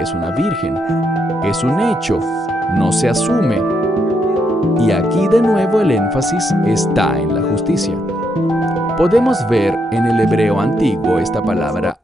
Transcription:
Already playing: E3 G5
0.22 E5
0.37 E5
0.63 E4
0.76 G5
0.89 E3 E4
1.03 G5
1.16 F#5
1.30 B4
1.42 E5
1.68 B4 G5
1.82 F#5
2.09 E4
2.22 G5
2.49 G5
2.62 G5
2.76 E3 A3
3.16 E4 D5
3.29 E5
3.43 C5
3.56 E4 D5
3.70 F#4
3.83 G4
3.97 A3 E4
4.10 F#4
4.22 G4
4.36 A4 C5
4.49 E4
4.63 E3 D4
4.76 F#5
4.89 E5
5.04 A4
5.17 D5
5.44 A4 G5
5.58 E5
5.84 D4
5.97 F#5
6.23 F#5
6.37 G5
6.50 E3 G3
6.63 B4
6.77 A4
6.90 D4
7.03 G4
7.30 D4 E5
7.43 A4
7.69 G3
7.83 B4
8.09 B4
8.23 C5
8.36 E3 E4
8.50 G5
8.62 F#5
8.76 B4
8.89 E5
9.16 B4 G5
9.29 F#5
9.56 E4
9.69 G5
9.96 G5
10.10 G5
10.23 E3 A3
10.50 B4
10.64 E4
10.77 A4
11.04 E4 F#5
11.18 B4
11.44 A3
11.57 C5
11.84 C5

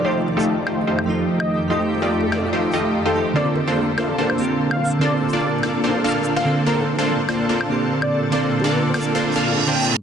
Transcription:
Already playing: F2 D#3 F3 A3 D#4 G4 A4
0.02 F3 A3 D#4 F4 G4 C5
0.37 A3 D#4 F4 G4 A4
0.67 A3 D#4 F4 G4 C5, high woodblock
0.87 A3 D#4 F4 G4 C5
0.99 high woodblock
1.06 F3 A3 D#4 F4
1.40 D#5, high woodblock
1.68 F3 A3 D#4 F4 G4 C5 D#5
2.02 A3 D#4 F4 G4 D5
2.32 A3 D#4 F4 G4 D5, high woodblock
2.53 A3 D#4 F4 G4 C5
2.73 A3 D#4 F4 G4 D#5
3.05 A3 D#4 F4 G4 A4 C5
3.14 F3 A3 D#4 G4
3.33 A#2 D3 A#3 C4 D4 F4 A4 C5 D5
3.37 A4
3.68 A#3 D4 F4 A4 C5
3.98 A#3 D4 F4 A4 C5, high woodblock
4.18 A#3 D4 F4 A4 C5
4.30 high woodblock
4.37 D3 A#3 C4
4.41 G4
4.71 F5, high woodblock
4.99 D3 A#3 C4 D4 F4 A4 C5 D5
5.33 A#3 D4 F4 A4 D5
5.63 A#3 D4 F4 A4 D5, high woodblock
5.84 A#3 D4 F4 A4 C5
6.04 A#3 D4 F4 A4 F5
6.36 A#3 D4 F4 A4 C5 F5
6.45 D3 A#3 C4 A4
6.64 D3 A#3 C4 D4 F4 A4 A#4 C5
6.68 A4
6.99 A#3 D4 F4 A4 C5
7.29 A#3 D4 F4 A4 C5, high woodblock
7.49 A#3 D4 F4 A4 C5
7.61 high woodblock
7.68 D3 A#3 C4 G4
8.02 D5, high woodblock
8.30 D3 A#3 C4 D4 F4 A4 C5 D5
8.64 A#3 D4 F4 A4 D5
8.94 A#3 D4 F4 A4 D5, high woodblock
9.15 A#3 D4 F4 A4 C5, reverse cymbal
9.36 A#3 D4 F4 A4 F5
9.67 D3 A#3 C4 D4 F4 A4 C5 G5
9.76 D3 A#3 C4 A4

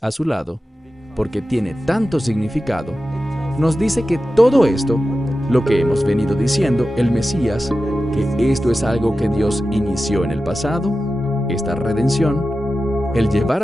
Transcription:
0.56 C#2 C#3
0.61 C4
2.35 C#4
2.97 D#4
3.55 E4
4.13 D#4
4.55 C#4
4.72 C#4
5.30 D#4
5.66 G#4
5.90 C#4
7.66 C#4
7.71 D#4

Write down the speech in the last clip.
a su lado, porque tiene tanto significado, nos dice que todo esto, lo que hemos venido diciendo, el Mesías, que esto es algo que Dios inició en el pasado, esta redención, el llevar